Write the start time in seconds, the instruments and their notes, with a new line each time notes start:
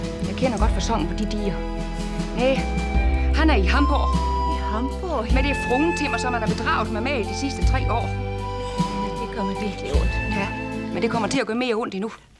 Already playing: upright bass G#1, string section E3 E4 G#4 B4 B5, clean electric guitar E3 G#3 B3, steel-string acoustic guitar E4 G#4
0.01 steel-string acoustic guitar B3, snare
0.20 upright bass F1, clean electric guitar G#3, steel-string acoustic guitar E4, snare
0.40 steel-string acoustic guitar B3, snare
0.59 upright bass E1, clean electric guitar E3 E4, steel-string acoustic guitar B3 G#4, string section G#4 B4 E5 B5, kick, crash
0.79 clean electric guitar G#3, steel-string acoustic guitar B3
0.99 clean electric guitar E4, steel-string acoustic guitar E4, closed hi-hat
1.17 clean electric guitar G#3, steel-string acoustic guitar B3
1.38 clean electric guitar B3, steel-string acoustic guitar G#4, closed hi-hat
1.58 clean electric guitar E4, steel-string acoustic guitar E4
1.77 clean electric guitar E3 E4, steel-string acoustic guitar B3 G#4, snare
1.97 clean electric guitar G#3, steel-string acoustic guitar B3, snare
2.16 clean electric guitar E4, steel-string acoustic guitar E4, snare
2.36 clean electric guitar G#3, steel-string acoustic guitar B3, snare
2.55 upright bass B1, clean electric guitar B3, steel-string acoustic guitar G#4, flute G5, snare
2.75 steel-string acoustic guitar E4, clean electric guitar E4, snare
2.94 upright bass C2, clean electric guitar C3, steel-string acoustic guitar G3, string section G4 E5 G5, kick, crash
3.14 clean electric guitar B3
3.34 clean electric guitar G3, steel-string acoustic guitar B3, closed hi-hat
3.53 clean electric guitar B3
3.73 clean electric guitar G3, steel-string acoustic guitar G4, flute C6, closed hi-hat
3.92 clean electric guitar B3
4.12 clean electric guitar C3, steel-string acoustic guitar E4, flute B5, snare, closed hi-hat
4.31 clean electric guitar B3
4.51 clean electric guitar G3, steel-string acoustic guitar B3, closed hi-hat
4.71 clean electric guitar B3
4.90 clean electric guitar G3, steel-string acoustic guitar G4, closed hi-hat
5.10 clean electric guitar B3
5.29 upright bass F1, clean electric guitar F2, steel-string acoustic guitar F3, string section F4 A4 A5, flute A5, kick, closed hi-hat
5.50 clean electric guitar A3
5.68 clean electric guitar F3, steel-string acoustic guitar C4, closed hi-hat
5.87 clean electric guitar A3
6.07 clean electric guitar F3, steel-string acoustic guitar A4, closed hi-hat
6.27 clean electric guitar A3
6.45 clean electric guitar F2, steel-string acoustic guitar F4, snare, closed hi-hat
6.64 clean electric guitar A3
6.84 clean electric guitar F3, steel-string acoustic guitar C4, closed hi-hat
7.02 clean electric guitar A3
7.21 clean electric guitar F3, steel-string acoustic guitar A4, closed hi-hat
7.26 flute G5
7.41 clean electric guitar A3
7.61 upright bass G1, clean electric guitar G2, steel-string acoustic guitar G3, string section D4 G4 B4 G5, kick, closed hi-hat
7.79 clean electric guitar B3
8.00 clean electric guitar G3, steel-string acoustic guitar B3, closed hi-hat
8.19 clean electric guitar B3
8.38 clean electric guitar G3, steel-string acoustic guitar G4, flute B5, closed hi-hat
8.58 clean electric guitar B3
8.76 clean electric guitar G2, steel-string acoustic guitar D4, snare, closed hi-hat
8.96 clean electric guitar B3
9.16 clean electric guitar G3, steel-string acoustic guitar B3, closed hi-hat
9.37 clean electric guitar B3, flute B5
9.55 clean electric guitar G3, steel-string acoustic guitar G4, flute G5, closed hi-hat
9.76 clean electric guitar B3
9.94 upright bass A1, clean electric guitar A2, steel-string acoustic guitar E3, string section E4 A4 C5 A5, flute A5, kick, closed hi-hat
10.15 clean electric guitar C4
10.33 steel-string acoustic guitar E3, clean electric guitar A3, closed hi-hat
10.54 clean electric guitar C4
10.72 clean electric guitar A3, steel-string acoustic guitar D4, closed hi-hat
10.91 clean electric guitar C4, steel-string acoustic guitar E4
11.12 clean electric guitar A2, steel-string acoustic guitar C4, snare
11.33 clean electric guitar C4, snare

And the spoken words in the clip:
Jeg kender godt fasongen på de diger. Nej, han er i Hamburg. I Hamburg? Med det fruentimmer, som han har bedraget mig med i de sidste tre år. Åh, oh, Mina, det gør mig virkelig ondt. Ja, men det kommer til at gøre mere ondt endnu.